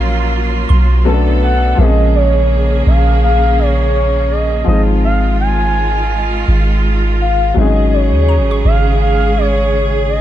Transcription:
Already playing: 808-style bass A#1, grand piano F#3 A#3 C#4 F4 A#4, string section F#3 A#3 F4, soft synth lead F5
0.69 808-style bass B1, synth pluck C6
1.05 string section D3 B3 A4, grand piano F#3 A3 B3 C#4 A4
1.14 grand piano D4
1.42 soft synth lead F#5
1.75 808-style bass A#1, string section C#3 A#3 G#4, grand piano F3 G#3 A#3, soft synth lead D#5
1.80 grand piano C4 G#4
1.87 grand piano C#4
2.15 soft synth lead C#5
2.87 808-style bass A#1, soft synth lead F5
3.23 soft synth lead F5
3.59 soft synth lead C#5
4.32 soft synth lead D#5
4.64 808-style bass G#1, string section D#3 G#3 F4, grand piano F3 G#3 C4, soft synth lead D#5
4.70 grand piano D#4 G#4
5.04 soft synth lead F5
5.40 soft synth lead G#5
6.48 808-style bass G#1
7.21 soft synth lead F5
7.50 grand piano F#3, soft synth lead F5
7.55 808-style bass G#1, string section C#3 G#3 G#4, grand piano G#3 C4 D#4, soft synth lead D#5
7.61 grand piano C#4 G#4
7.93 soft synth lead C#5
8.11 808-style bass D#2
8.29 synth pluck A#5
8.38 808-style bass G#1
8.51 synth pluck C#6
8.65 808-style bass G#1, soft synth lead F5
9.01 soft synth lead F5
9.38 soft synth lead C#5
10.09 soft synth lead D#5

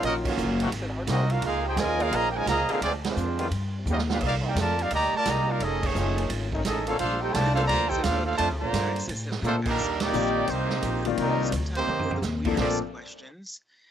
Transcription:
Already playing: trombone section D#3 F#3 C#4 F4
0.02 upright bass A#1, trombone section F#3 A#3 D#4, trumpet section C#4 F#4 A#4 D#5, ride
0.25 trombone section F#3 A#3 C#4, trumpet section A#3 F4 F#4 C#5, kick, crash
0.37 upright bass F#1, hi-hat pedal
0.60 trombone section C3 G#3 A#3 F#4, ride
0.71 upright bass G#1, ride
1.07 upright bass C2, trombone section C3 F#3 G#3 A#3 C4 D#4 F#4, trumpet section C4 F#4 A#4 D#5, snare, hi-hat pedal, ride
1.29 trumpet section D4 F#4 A#4 F5, trombone section F4, ride
1.41 upright bass C#2, trombone section G#3 A#3 F4, ride
1.46 trumpet section D#4 G#4 A#4 F5
1.63 trombone section G4
1.68 trumpet section D#4 G#4 C5 G5
1.76 upright bass D#2, trombone section A#2 D#3 F3 G#3 A#3 C#4 F4, trumpet section F4 A#4 D#5 G#5, snare, hi-hat pedal, ride
1.99 trombone section G#3 A#3 F4, trumpet section D#4 G#4 A#4 F5, ride
2.11 upright bass A#1, trombone section A#2 F3 A#3, trumpet section G#4 D#5 F5 A#5, ride
2.32 trombone section A#2 F3 G#3 A#3, trumpet section G5
2.36 trombone section D#3 C#4 D#4, trumpet section F4 A#4 D#5 G#5
2.46 upright bass C#2, trombone section A#2 F3 A#3, trumpet section G#4 D#5 F5 A#5, snare, hi-hat pedal, ride
2.69 trombone section D3 G#3 A#3 C4 F4 G#4, trumpet section D#4 G#4 A#4 F5, muted upright bass stroke, ride
2.81 upright bass D2, trombone section F3 G#3 D4, trumpet section C4 F4 G#4 D5, ride
3.04 trombone section F3 G#3 C4, trumpet section G#3 D4 F4 C5, snare, ride
3.16 upright bass F2, hi-hat pedal
3.39 trombone section D#3 G3 B3 F4, ride
3.51 upright bass G2, ride
3.85 upright bass D#2, trombone section F3 B3 D#4, floor tom, hi-hat pedal
3.91 trumpet section B3 F4 G4 D#5
3.98 snare
4.10 trombone section B3 D4 F4, trumpet section D4 G4 B4 F5, snare
4.21 upright bass C2, trombone section G3 A#3 F4, kick, crash
4.26 trumpet section D#4 A#4 D5 F5
4.44 trombone section A#3 D#4 G4, trumpet section D#4 A#4 D5 G5
4.55 upright bass F2, trombone section A3, snare, hi-hat pedal, ride
4.60 trumpet section F4 A#4 D5 A5
4.79 trombone section G3 A#3 F4, trumpet section D#4 A#4 D5 F5, ride
4.91 upright bass D2, trombone section D#3 G3 A#3, trumpet section G4 D5 D#5 A#5, ride
5.13 trombone section A3, trumpet section A#4, muted upright bass stroke
5.17 trumpet section F4 D5 A5
5.25 upright bass C2, trombone section D#3 G3 A#3, snare, hi-hat pedal, ride
5.30 trumpet section G4 D5 D#5 A#5
5.49 trombone section G3 A#3 F4, trumpet section D#4 A#4 D5 F5
5.60 upright bass F1, trombone section D#3 A3 D#4, trumpet section C#4 G#4 A4 D#5, ride
5.83 trombone section D#3 A3 C#4, trumpet section A3 D#4 G#4 C#5, kick, crash
5.95 upright bass F#1, trombone section D#3 A3 C#4 F4, hi-hat pedal
6.18 ride
6.30 upright bass G#1, ride
6.52 trombone section D#3 A3 C#4 D#4, kick
6.65 upright bass A1, trombone section D#3 A3 D#4, trumpet section C#4 G#4 A4 D#5, snare, hi-hat pedal, ride
6.86 trombone section D3 A3 A#3 C4 C#4 F4 A4, trumpet section D#4 A4 C#5 F5, ride
6.98 upright bass A#1, trombone section A3 D4 F4, trumpet section D4 A4 C5 F5, ride
7.20 trumpet section D#4 A4 C5 G5, trombone section G4
7.32 upright bass C2, trombone section D3 F3 A3, trumpet section F4 C5 D5 G5 A5, snare, hi-hat pedal, ride
7.54 trombone section A3 D4 F4, trumpet section D4 A4 C5 F5, ride
7.58 trombone section D3 A#3 C4 A4
7.67 upright bass D2, trombone section D3 F3 A#3, trumpet section F4 C5 D5 A#5, ride
7.89 trumpet section D#4 A4 C5 G5, trombone section G4, kick
8.01 upright bass D#2, trombone section A3 D4 F4, trumpet section D4 A4 C5 F5, snare, hi-hat pedal, ride
8.24 trombone section A3 D4 F4, trumpet section D4 A4 C5 F5
8.37 upright bass F2, trombone section D3 F3 A3, trumpet section F4 C5 D5 A5, ride
8.51 upright bass D2
8.59 upright bass A#1, trombone section D3 F3 A#3, trumpet section F4 C5 D5 A#5
8.73 upright bass G2, snare, hi-hat pedal, ride
8.96 ride
9.08 upright bass A2, ride
9.31 snare
9.42 upright bass A#2, trombone section D3 F3 A3 A#3 C4 A4, hi-hat pedal
9.46 trumpet section A3 D4 F4 C5
9.65 trombone section D#3 G3 A#3, trumpet section G3 D4 D#4 A#4, kick, crash
9.78 upright bass D#2
10.00 trombone section G3 A#3 D#4, trumpet section A#3 D#4 G4 D5, snare, ride
10.12 upright bass A#1, grand piano D#3 A#3 C4 G4 D5, hi-hat pedal
10.47 upright bass C2, trombone section C3 D#3 C4, trumpet section A#3 D#4 G4 C5, ride
10.70 snare
10.82 upright bass A#1, hi-hat pedal, ride
11.05 grand piano D#3 A#3 C4 F4 D5, ride
11.17 upright bass C2, trombone section D#3 G3 A#3, trumpet section G3 D4 D#4 A#4, ride
11.52 upright bass D2, hi-hat pedal, ride
11.75 trombone section C3 D#3 C4, trumpet section A#3 D#4 G4 C5, ride
11.87 upright bass F2, mid tom
11.99 floor tom
12.11 floor tom
12.22 upright bass D#2, snare, hi-hat pedal
12.45 grand piano F3 A#3 C4 D4 A4, kick, crash
12.57 upright bass A#1, trombone section A#2 F3 A3 D4, grand piano F3 A#3 C4 D4 A4, trumpet section C4 F4 A4 D5, kick, snare, crash

